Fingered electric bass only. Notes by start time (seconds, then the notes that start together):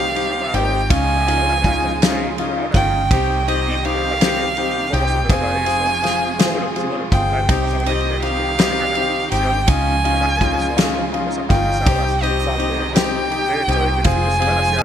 Already playing: C2
0.54 G#1
0.90 C#2
2.74 G1
3.11 C2
4.93 C2
5.29 F1
7.12 G1
7.49 C2
9.32 G#1
9.68 C#2
11.50 G1
11.87 C2
13.68 C2
14.05 F1